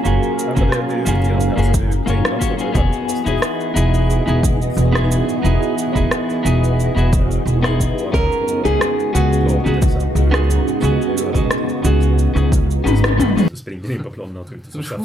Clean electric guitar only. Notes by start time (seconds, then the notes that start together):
0.03 A#3 C#4 F4 F#4 G#4
0.55 A#3 C#4 F4 F#4 G#4
1.05 A#3 C#4 F4 F#4 G#4
1.56 A#3 C#4 F4 F#4 G#4
2.06 A#3 C#4 F4 F#4 C#5
2.39 A#3 C#4 F4 F#4 C#5
2.57 A#3 C#4 F4 F#4 G#4
2.72 B3 E4 F#4
2.77 G#4
3.24 B3 D#4 E4 G#4
3.74 B3 D#4 E4 G#4
4.26 B3 D#4 E4 G#4
4.92 B3 D#4 E4 G#4
5.42 B3 D#4 E4 G#4
5.93 B3 D#4 E4 G#4
6.43 B3 D#4 E4 G#4
6.95 B3 D#4 E4 F#4 G#4
7.63 B3 D#4 E4 G#4
8.12 B3 C#4 D#4 G#4
8.64 B3 C#4 D#4
8.68 G#4
9.13 B3 C#4 F#4 G#4
9.64 B3 C#4 F#4 G#4
10.31 B3 C#4 D#4 G#4
10.81 B3 C#4 F#4 G#4
11.33 B3 C#4 F#4
11.37 G#4
11.82 B3 C#4 F#4
11.87 G#4
12.34 B3 C#4 D#4 G#4
12.84 B3 C#4 D#4 B4
13.18 B3 C#4 D#4 B4
13.36 B3 C#4 D#4 G#4